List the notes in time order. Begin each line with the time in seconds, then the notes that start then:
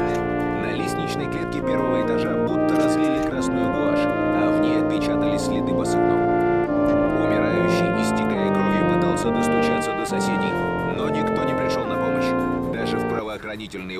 Already playing: A#1 D3 D4 F4 F5
0.79 G4
1.21 F4
1.62 D#3 C4 D#4 C5
2.04 A#3 A#4
2.48 D#3 D#4 G4 D#5
3.32 A1 F3 C4 F4 C5
3.73 D4 D5
4.14 F3 D#4 D#5
4.57 D#3
4.97 A#1 D3 D4 D5
5.40 C4 C5
5.83 D3 D4 F4 F5
6.27 D4
6.67 A1 C3 D4 F4 D5
7.09 D#4 D#5
7.51 C3 F3 F4
7.93 D3 A3 A4
8.35 G1 D#3 G3 D#4 G4
8.79 F3 F4
9.23 D#3 A#3 G4 A#4
10.07 F1 D3 G3 G4 A#4
10.51 F3 F4
10.94 D#3 A3 A4
11.38 C4 C5
11.84 A#1 D3 C4 F4 C5
12.75 D3 A#3 G4 A#4